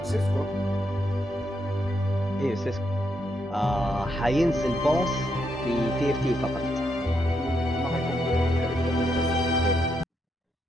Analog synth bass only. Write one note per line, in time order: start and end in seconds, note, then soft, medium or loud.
0.09 0.36 G2 medium
0.53 0.80 G3 soft
0.97 1.24 G2 soft
1.41 1.68 G2 soft
1.85 2.12 G2 medium
2.30 2.56 G3 soft
2.74 3.01 G2 soft
3.19 3.45 G3 soft
3.63 3.89 C3 medium
4.06 4.32 C3 medium
4.49 4.75 C4 soft
4.92 5.18 C3 medium
5.35 5.60 C3 soft
5.78 6.04 C3 soft
6.21 6.46 C3 medium
6.63 6.89 C4 medium
7.06 7.31 E2 medium
7.48 7.73 E2 medium
7.90 8.16 E3 medium
8.32 8.58 E2 medium
8.74 9.00 E2 medium
9.17 9.42 E2 soft
9.58 9.84 E2 medium
10.00 10.03 E3 medium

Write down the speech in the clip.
سيسكو؟ أيوه سيسكو. آه حينزل boss في TFT فقط. ما حيكون playable character للأسف.